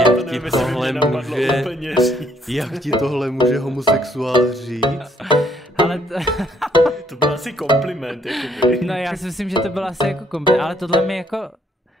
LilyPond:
<<
  \new Staff \with { instrumentName = "Harpsichord" } { \time 4/4 \key a \major \tempo 4 = 63 << { d''1 | e''8 d''8 cis''8 b'8 gis'8 a'8 b'8 d''8 | e''2. b'8 cis''8 | } \\ { d'1 | d'1 | cis'1 | } >> }
  \new Staff \with { instrumentName = "Harpsichord" } { \clef bass \time 4/4 \key a \major b,8 a,8 d8 cis8 b,4 a,8 b,8 | gis,8 b,8 cis8 d8 eis4 e8 d8 | cis4 b,4 a,8 cis8 fis8 e8 | }
>>